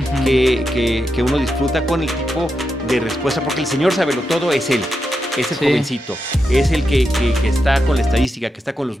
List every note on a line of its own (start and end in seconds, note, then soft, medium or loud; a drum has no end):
0.00 3.08 C2 medium
0.00 0.14 C4 medium
0.00 3.07 C4 medium
0.00 0.14 D#4 medium
0.00 3.07 D#4 medium
0.00 0.14 G4 medium
0.00 0.14 A#4 medium
0.00 3.07 A#4 medium
0.00 0.14 D5 medium
0.00 3.07 D5 medium
0.00 riser medium
0.06 0.09 C5 medium
0.06 0.20 F5 medium
0.06 closed hi-hat medium
0.16 0.44 C4 medium
0.16 0.44 D#4 medium
0.16 0.44 G4 medium
0.16 0.44 A#4 medium
0.16 0.44 D5 loud
0.16 0.23 A#5 medium
0.16 clap soft
0.26 0.31 C5 medium
0.26 cross-stick medium
0.26 closed hi-hat medium
0.36 0.39 G4 medium
0.46 0.75 C4 medium
0.46 0.75 D#4 medium
0.46 0.75 G4 medium
0.46 0.75 A#4 medium
0.46 0.49 C5 medium
0.46 0.75 D#5 loud
0.46 clap medium
0.46 closed hi-hat medium
0.57 0.63 D5 medium
0.57 0.62 A#5 medium
0.67 0.72 G4 medium
0.67 0.73 D5 medium
0.67 clap medium
0.67 closed hi-hat medium
0.77 1.15 C4 medium
0.77 1.15 D#4 medium
0.77 1.15 G4 medium
0.77 1.15 A#4 medium
0.77 1.15 D5 medium
0.77 0.82 D#5 loud
0.87 0.90 C5 medium
0.87 closed hi-hat medium
0.97 1.05 A#5 medium
1.07 1.12 C5 medium
1.07 closed hi-hat medium
1.18 1.45 C4 medium
1.18 1.45 D#4 medium
1.18 1.45 G4 medium
1.18 1.21 G4 medium
1.18 1.45 A#4 medium
1.18 1.45 D#5 loud
1.27 1.31 C5 medium
1.27 clap medium
1.27 closed hi-hat medium
1.38 1.43 A#5 medium
1.48 1.76 C4 medium
1.48 1.76 D#4 medium
1.48 1.76 G4 medium
1.48 1.53 G4 medium
1.48 1.76 A#4 medium
1.48 1.76 D5 medium
1.48 1.54 F5 medium
1.48 clap medium
1.48 closed hi-hat medium
1.58 1.63 D#5 medium
1.58 1.64 F5 medium
1.68 1.71 C5 medium
1.68 1.82 D5 medium
1.68 closed hi-hat medium
1.78 2.06 C4 medium
1.78 2.06 D#4 medium
1.78 2.06 G4 medium
1.78 2.06 A#4 medium
1.78 2.06 D5 loud
1.78 1.86 A#5 medium
1.88 1.93 C5 medium
1.88 cross-stick medium
1.88 closed hi-hat medium
1.99 2.02 G4 medium
2.08 2.37 C4 loud
2.08 2.37 D#4 medium
2.08 2.37 G4 medium
2.08 2.37 A#4 medium
2.08 2.12 C5 medium
2.08 2.37 D#5 loud
2.08 clap medium
2.08 closed hi-hat medium
2.19 2.25 C5 medium
2.19 2.24 A#5 medium
2.29 2.34 G4 medium
2.29 2.35 C5 medium
2.29 clap medium
2.29 closed hi-hat medium
2.39 2.77 C4 medium
2.39 2.77 D#4 medium
2.39 2.77 G4 medium
2.39 2.77 A#4 medium
2.39 2.77 D5 medium
2.39 2.44 D#5 loud
2.49 2.52 C5 medium
2.49 closed hi-hat medium
2.60 2.67 A#5 medium
2.60 clap medium
2.69 2.74 C5 medium
2.69 closed hi-hat medium
2.80 3.07 C4 loud
2.80 3.07 D#4 medium
2.80 3.07 G4 medium
2.80 2.83 G4 medium
2.80 3.07 A#4 medium
2.80 3.07 D#5 loud
2.90 2.93 C5 medium
2.90 cross-stick medium
2.90 clap medium
2.90 closed hi-hat medium
3.00 3.05 A#5 medium
3.10 5.53 D2 medium
3.10 3.38 C4 medium
3.10 6.31 D4 medium
3.10 3.38 D4 medium
3.10 3.38 F4 medium
3.10 3.15 F4 medium
3.10 6.31 A4 medium
3.10 3.38 A4 medium
3.10 6.31 C5 medium
3.10 3.38 D5 medium
3.10 6.31 F5 medium
3.10 clap medium
3.10 closed hi-hat medium
3.20 3.25 F5 loud
3.30 3.33 C5 medium
3.30 3.44 F5 medium
3.30 clap medium
3.30 closed hi-hat medium
3.41 3.68 C4 medium
3.41 3.68 D4 medium
3.41 3.68 F4 medium
3.41 3.68 A4 medium
3.41 3.68 D5 loud
3.41 3.48 C6 medium
3.50 3.56 C5 medium
3.50 clap medium
3.50 closed hi-hat medium
3.61 3.64 F4 medium
3.71 3.99 C4 medium
3.71 3.99 D4 medium
3.71 3.99 F4 medium
3.71 3.99 A4 medium
3.71 3.74 C5 medium
3.71 3.99 F5 loud
3.71 clap medium
3.71 closed hi-hat medium
3.81 3.87 D5 medium
3.81 3.86 C6 medium
3.91 3.96 F4 medium
3.91 3.98 D5 medium
3.91 clap medium
3.91 closed hi-hat medium
4.01 4.39 C4 medium
4.01 4.39 D4 medium
4.01 4.39 F4 medium
4.01 4.39 A4 medium
4.01 4.39 D5 medium
4.01 4.06 F5 loud
4.11 4.14 C5 medium
4.11 clap medium
4.11 closed hi-hat medium
4.22 4.29 C6 medium
4.31 4.37 C5 medium
4.31 clap medium
4.31 closed hi-hat medium
4.42 4.70 C4 medium
4.42 4.70 D4 medium
4.42 4.70 F4 medium
4.42 4.45 F4 medium
4.42 4.70 A4 medium
4.42 4.70 F5 loud
4.52 4.55 C5 medium
4.52 4.58 D5 medium
4.52 clap medium
4.52 closed hi-hat medium
4.62 4.67 C6 medium
4.72 5.00 C4 medium
4.72 5.00 D4 medium
4.72 4.77 F4 medium
4.72 5.00 F4 medium
4.72 5.00 A4 medium
4.72 5.00 D5 medium
4.72 clap medium
4.72 closed hi-hat medium
4.83 4.87 F5 loud
4.83 clap medium
4.92 4.95 C5 medium
4.92 clap medium
4.92 closed hi-hat medium
5.03 5.30 C4 medium
5.03 5.31 D4 medium
5.03 5.30 F4 medium
5.03 5.31 A4 medium
5.03 5.16 C5 medium
5.03 5.31 D5 loud
5.03 5.10 C6 medium
5.03 clap medium
5.13 5.18 C5 medium
5.13 clap medium
5.13 closed hi-hat medium
5.23 5.26 F4 medium
5.23 clap medium
5.33 5.53 C4 medium
5.33 5.53 D4 medium
5.33 5.53 F4 medium
5.33 5.53 A4 medium
5.33 5.36 C5 medium
5.33 5.53 C5 medium
5.33 5.53 F5 loud
5.33 clap loud
5.33 closed hi-hat medium
5.43 5.48 C6 medium
5.43 clap medium
5.53 reverse cymbal medium
6.34 8.25 C2 medium
6.34 6.63 C4 medium
6.34 6.62 D#4 medium
6.34 6.39 G4 medium
6.34 6.63 G4 medium
6.34 6.63 A#4 medium
6.34 6.62 D5 medium
6.34 kick loud
6.34 closed hi-hat medium
6.34 crash loud
6.34 impact medium
6.44 6.49 D#5 loud
6.54 6.57 C5 medium
6.54 6.68 F5 medium
6.54 closed hi-hat medium
6.65 6.93 G4 medium
6.65 6.93 D5 loud
6.65 6.72 A#5 medium
6.65 kick loud
6.75 6.80 C5 medium
6.75 cross-stick medium
6.75 closed hi-hat medium
6.85 6.88 G4 medium
6.95 7.23 C4 medium
6.95 7.23 D#4 medium
6.95 7.23 G4 medium
6.95 7.23 A#4 medium
6.95 6.98 C5 medium
6.95 7.23 D#5 loud
6.95 kick medium
6.95 closed hi-hat medium
7.00 closed hi-hat medium
7.05 7.12 D5 medium
7.05 7.10 A#5 medium
7.05 closed hi-hat medium
7.10 closed hi-hat medium
7.15 7.20 G4 medium
7.15 7.22 D5 medium
7.15 clap loud
7.15 closed hi-hat medium
7.26 7.44 C4 medium
7.26 7.44 D#4 medium
7.26 7.44 G4 medium
7.26 7.44 A#4 medium
7.26 7.44 D5 medium
7.26 7.30 D#5 loud
7.36 7.39 C5 medium
7.36 clap medium
7.36 closed hi-hat medium
7.46 7.59 C4 medium
7.46 7.59 D#4 medium
7.46 7.59 G4 medium
7.46 7.59 A#4 medium
7.46 7.59 C5 medium
7.46 7.53 A#5 medium
7.56 7.61 C5 medium
7.56 closed hi-hat medium
7.66 7.69 G4 medium
7.76 7.94 C4 loud
7.76 7.94 D#4 medium
7.76 7.94 G4 medium
7.76 7.94 A#4 medium
7.76 7.79 C5 medium
7.76 7.94 C5 loud
7.76 closed hi-hat medium
7.86 7.91 A#5 medium
7.96 8.25 C4 medium
7.96 8.25 D#4 medium
7.96 8.01 G4 medium
7.96 8.25 G4 medium
7.96 8.25 A#4 medium
7.96 8.25 D5 medium
7.96 8.03 F5 medium
7.96 closed hi-hat medium
8.07 8.12 D#5 loud
8.16 8.20 C5 medium
8.16 8.25 D5 medium
8.16 closed hi-hat medium